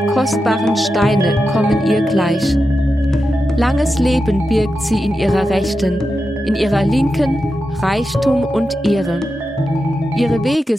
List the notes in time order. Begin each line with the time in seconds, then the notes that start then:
Already playing: G#2 G#3 G#4
0.08 A5
0.16 E5, kendang slap
0.25 G#5
0.33 D4 E4 E5, kendang high
0.42 G#5
0.51 E5, kendang slap
0.59 A5
0.67 G#5, kendang high
0.77 E5
0.85 D5, kendang slap
0.95 E5
1.02 C#3 G#3 G#4 G#5, kendang high, kendang low
1.11 E5
1.20 D5, kendang slap
1.28 E5
1.37 G#5, kendang low
1.46 A5
1.54 C#5 E5, kendang slap
1.64 G#5
1.71 D4 E4 E5, kendang low
1.81 D5
1.90 E5, kendang slap
1.98 C#5
2.07 D5, kendang high
2.17 C#5
2.25 E5
2.35 D5
2.42 C#3 C#4 C#5, kendang high, kendang low
2.48 C#2 D5
2.61 E5
2.70 D5
2.78 E5, kendang slap
2.87 C#5
2.97 D5
3.05 C#5
3.13 D4 D5, kendang slap, kendang high, kendang low
3.23 G#5
3.33 E5
3.41 D5
3.49 E5, kendang slap, kendang high
3.59 D5
3.68 E5, kendang slap
3.76 D5
3.85 E3 E4 E5, kendang slap
3.96 G#5
4.04 A5, kendang slap
4.13 G#5
4.21 A5, kendang slap
4.30 E5
4.40 G#5
4.48 E5
4.56 D4 G#4 G#5, kendang low
4.65 C#6
4.75 A5
4.84 G#5
4.93 A5, kendang high, kendang low
5.02 E5
5.11 G#5, kendang slap
5.19 E5
5.28 G#3 G#4 G#5, kendang high, kendang low
5.38 E5
5.47 D5, kendang slap
5.56 E5
5.64 D5, kendang slap, kendang high
5.73 E5
5.82 C#5
5.91 D5
6.00 C#4 D4 C#5, kendang slap, kendang high, kendang low
6.10 E5
6.18 D5
6.27 C#5
6.36 D5, kendang slap
6.45 C#5
6.54 E5, kendang slap
6.63 D5
6.71 C#3 E3 E4 E5, kendang slap
6.81 G#5
6.89 A5, kendang slap
6.99 G#5
7.07 A5, kendang slap
7.16 E5
7.26 G#5
7.34 E5
7.43 D4 G#4 G#5, kendang low
7.52 C#6
7.61 A5
7.70 G#5
7.78 A5, kendang low
7.88 G#5
7.97 C#6, kendang slap
8.05 A5
8.15 C#4 C#5 C#6, kendang high, kendang low
8.24 A5
8.32 G#5, kendang slap
8.42 A5
8.50 G#5, kendang slap
8.59 D5
8.69 C#5
8.77 D5
8.86 C#4 D4 C#5, kendang slap, kendang high, kendang low
8.95 E5
9.05 D5
9.13 C#5
9.22 D5, kendang slap, kendang high
9.31 C#5
9.40 E5, kendang slap
9.48 D5
9.57 C#3 E3 E4 E5, kendang slap
9.67 G#5
9.75 A5, kendang slap
9.85 G#5
9.93 A5, kendang slap
10.02 E5
10.12 G#5
10.20 E5
10.28 D4 G#4 G#5, kendang low
10.37 C#6
10.47 A5